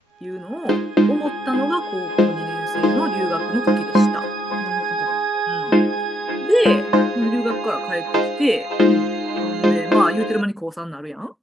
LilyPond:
<<
  \new Staff \with { instrumentName = "Synth texture" } { \time 4/4 \key f \minor \tempo 4 = 161 <aes' aes''>1~ | <aes' aes''>1~ | <aes' aes''>1~ | <aes' aes''>1 |
f''1~ | f''1~ | f''1 | }
  \new Staff \with { instrumentName = "Synth stab" } { \time 4/4 \key f \minor r4. r16 <aes ees' f' c''>16 r8 <aes ees' f' c''>16 r4 r16 | r4. r16 <aes ees' f' c''>16 r4. <aes ees' f' c''>8~ | <aes ees' f' c''>4.~ <aes ees' f' c''>16 <aes ees' f' c''>16 r8 <aes ees' f' c''>16 r4 r16 | r2. r16 <aes ees' f' c''>16 r8 |
r4. r16 <aes ees' f' c''>16 r8 <aes ees' f' c''>16 r4 r16 | r4. r16 <aes ees' f' c''>16 r4. <aes ees' f' c''>8~ | <aes ees' f' c''>4.~ <aes ees' f' c''>16 <aes ees' f' c''>16 r8 <aes ees' f' c''>16 r4 r16 | }
>>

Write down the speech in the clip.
いうのを思ったのが高校2年生の留学の時でした。なるほど。うん。で、ほんで留学から帰ってきて、うん。ほんで、まあ、言うてる間に高3なるやん。